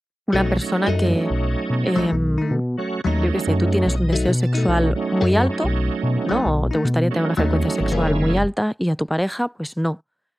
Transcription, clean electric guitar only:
0.33 F#3 A3 D#4
0.87 F#3 A3 D#4
1.96 F#3 A3 D#4
2.38 A3 D#4
3.04 F#3 A3 D#4
4.13 F#3 A3 D#4
4.54 A3 D#4
5.21 F#3 A3 D#4
6.29 F#3 A3 D#4
6.71 A3 D#4
7.37 F#3 A3 D#4
7.92 E3 A#3 C#4

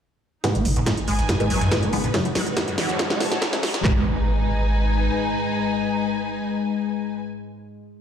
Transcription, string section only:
0.44 D#4
1.02 B4 G#5
2.14 F#4
2.48 C#5
2.91 A5
3.84 D#4
3.91 B4
3.97 G#5

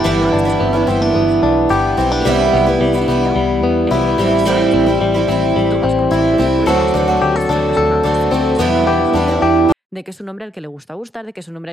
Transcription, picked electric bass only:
0.06 G1
0.33 G1
0.61 G1
0.88 G1
1.16 G1
1.43 B1
1.71 G1
1.98 B1
2.26 C2
2.54 C2
2.81 C2
3.08 C2
3.36 C2
3.63 E2
3.91 C2
4.19 A1
4.74 A1
5.01 A1
5.29 A1
5.57 A1
5.84 A1
6.12 A1
6.40 C2
6.67 D2
6.95 D2
7.22 D2
7.50 D2
7.78 D2
8.05 D2
8.33 D2
8.60 E2
9.14 E2
9.42 E2

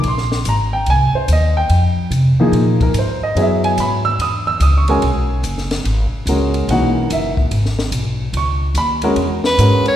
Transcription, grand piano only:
0.08 C6
0.49 A#5
0.73 G5
0.90 G#5
1.15 C5
1.33 D#5
1.57 G5
2.40 F3 A#3 D#4 G#4
2.82 A#4
2.99 C5
3.23 D#5
3.37 F#3 B3 E4 G#4
3.41 E5
3.64 G#5
3.80 B5
4.05 E6
4.22 D#6
4.47 E6
4.62 D#6
4.77 C#6
4.89 G#3 C#4 F#4 A#4 G#5
6.29 G#3 C#4 F#4 A#4
6.71 E3 A#3 D#4 F#4 F#5
7.13 E5
8.37 C#6
8.78 B5
9.03 G#3 C#4 F#4 A#4
9.59 G#3 C#4 F#4 A#4

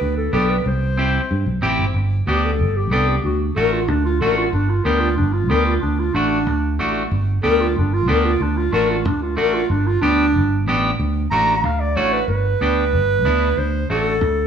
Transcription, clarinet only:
Already playing: B4
0.17 A4
0.34 A4
0.50 B4
0.67 C5
2.28 G4
2.45 A4
2.77 G4
2.92 A4
3.08 G4
3.25 F#4
3.56 A#4
3.73 F4
3.89 D4
4.05 F4
4.21 A#4
4.37 F4
4.53 D4
4.69 F4
4.85 A#4
5.00 F4
5.17 D4
5.33 F4
5.50 A#4
5.66 F4
5.82 D4
5.99 F4
6.14 D4
7.43 A#4
7.61 F4
7.78 D4
7.93 F4
8.09 A#4
8.25 F4
8.42 D4
8.57 F4
8.73 A#4
8.89 F4
9.07 D4
9.22 F4
9.37 A#4
9.54 F4
9.70 D4
9.87 F4
10.01 D4
11.31 A#5
11.65 F5
11.80 D5
11.96 C#5
12.13 B4
12.28 B4
13.58 C5
13.90 A4

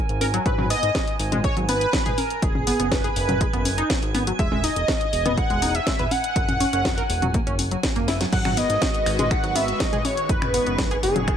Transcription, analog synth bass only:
0.09 G#1
0.46 G#1
0.83 G#1
1.19 G#1
1.57 G#1
2.06 G#2
2.42 F#1
2.80 F#1
3.16 F#1
3.53 F#1
4.03 G#1
4.39 E1
4.76 E1
5.13 E1
5.50 E1
5.99 E2
6.36 F#1
6.73 F#1
7.10 E1
7.47 F#1
7.96 F#1
8.33 G#1
8.70 G#1
9.06 G#1
9.44 G#1
9.93 G#2
10.29 F#1
10.67 F#1
11.03 F#1

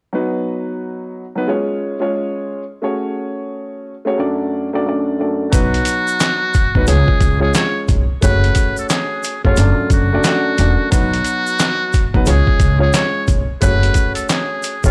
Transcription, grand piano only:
0.12 F#3 B3 D#4 F#4 B4
1.35 F#3 B3 D#4 F#4 B4
1.47 G#3 C#4 F4 G#4 C#5
2.00 G#3 C#4 F4 G#4 C#5
2.82 A3 C#4 F#4 G#4 C#5
4.05 A3 C#4 F#4 G#4 C#5
4.18 F#2 A3 D4 F#4 A4 D5
4.73 F#2 A3 D4 F#4 A4 D5
4.86 F#2 A3 D4 F#4 A4 D5
5.19 F#2 A3 D4 F#4 A4 D5
5.52 F#3 B3 D#4 F#4 B4
6.75 F#3 B3 D#4 F#4 B4
6.86 G#3 C#4 F4 G#4 C#5
7.39 G#3 C#4 F4 G#4 C#5
8.21 A3 C#4 F#4 G#4 C#5
9.44 A3 C#4 F#4 G#4 C#5
9.57 F#2 F#3 A3 D4 A4 D5
10.12 F#2 A3 D4 F#4 A4 D5
10.26 F#2 A3 D4 F#4 A4 D5
10.58 F#2 A3 D4 F#4 A4 D5
10.91 F#3 B3 D#4 F#4 B4
12.14 F#3 B3 D#4 F#4 B4
12.25 G#3 C#4 F4 G#4 C#5
12.78 G#3 C#4 F4 G#4 C#5
13.60 A3 C#4 F#4 G#4 C#5
14.84 A3 C#4 F#4 G#4 C#5

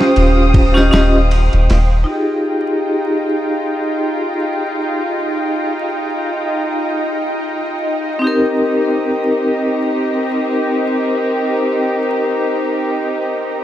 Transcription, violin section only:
Already playing: C5 F5 G5 D#6
2.07 F4 D#5 G5
8.22 C4 G4 A#4

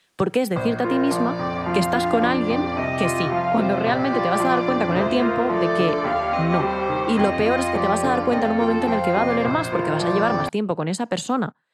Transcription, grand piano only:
0.56 A#1
0.84 F4
1.11 F3
1.39 F2
1.66 F3
1.94 F4
2.22 F3
2.49 F2
2.77 C2
3.05 F4
3.32 F3
3.59 C3
3.86 A#1
4.13 F4
4.40 F3
4.68 F2
4.95 D2
5.22 F4
5.50 F3
5.78 D3
6.04 D#2
6.32 C4
6.60 G3
6.89 D#3
7.17 F2
7.46 F4
7.75 F3
8.03 D3
8.32 F2
8.60 F4
8.88 F3
9.17 C3
9.45 A#1
9.72 F4
10.00 F3
10.28 F2

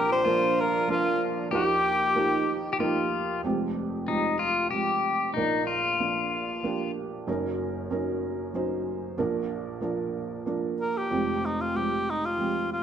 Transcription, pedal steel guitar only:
Already playing: G4
0.25 F4
1.51 G4
2.73 G4
2.80 F4
4.08 D#4
4.39 F4
4.71 G4
5.34 D#4
5.67 F4

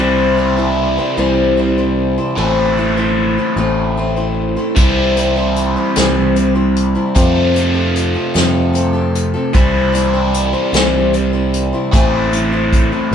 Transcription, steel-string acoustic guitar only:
Already playing: C3
0.00 E3 G3 C4 E4 C5
0.37 G3 C4 E4 C5
0.57 G3 C4 E4 C5
0.98 G3 C4 E4 C5
1.17 C3 E3 G3 C4 E4 C5
1.57 G3 C4 E4 C5
1.78 G3 C4 E4 C5
2.18 G3 C4 E4 C5
2.37 A2 E3 A3 C4 E4 C5
2.78 A3 C4 E4 C5
2.97 A3 C4 E4 C5
3.38 A3 C4 E4 C5
3.57 A2 E3 A3 C4 E4 C5
3.97 A3 C4 E4 C5
4.16 A3 C4 E4 C5
4.56 A3 C4 E4 C5
4.77 C3 E3 G3 C4 E4 C5
5.16 G3 C4 E4 C5
5.36 G3 C4 E4 C5
5.76 G3 C4 E4 C5
5.96 C3 E3 G3 C4 E4 C5
6.36 G3 C4 E4 C5
6.55 G3 C4 E4 C5
6.95 G3 C4 E4 C5
7.15 F3 G3 C4 G4 A4
7.54 G3 C4 G4 A4
7.73 C4 G4 A4
8.14 C4 G4 A4
8.34 F3 G3 C4 G4 A4
8.73 G3 C4 G4 A4
8.93 C4 G4 A4
9.34 C4 G4 A4
9.53 C3 E3 G3 C4 E4 C5
9.93 G3 C4 E4 C5
10.13 G3 C4 E4 C5
10.53 G3 C4 E4 C5
10.73 C3 E3 G3 C4 E4 C5
11.13 G3 C4 E4 C5
11.33 G3 C4 E4 C5
11.73 G3 C4 E4 C5
11.93 A2 E3 A3 C4 E4 C5
12.32 A3 C4 E4 C5
12.52 A3 C4 E4 C5
12.92 A3 C4 E4 C5

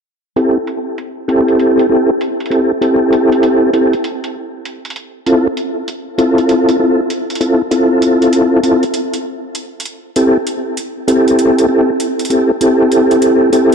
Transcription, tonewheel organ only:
0.36 C4 E4 G4 A4
1.28 C4 E4 G4 A4
1.89 C4 E4 G4 A4
2.50 C4 E4 G4 A4
2.81 C4 E4 G4 A4
3.73 C4 E4 G4 A4
5.26 C4 E4 F4 A4
6.18 C4 E4 F4 A4
6.79 C4 E4 F4 A4
7.40 C4 E4 F4 A4
7.71 C4 E4 F4 A4
8.63 C4 E4 F4 A4
10.16 C4 E4 G4 A4
11.08 C4 E4 G4 A4
11.69 C4 E4 G4 A4
12.30 C4 E4 G4 A4
12.61 C4 E4 G4 A4
13.52 C4 E4 G4 A4

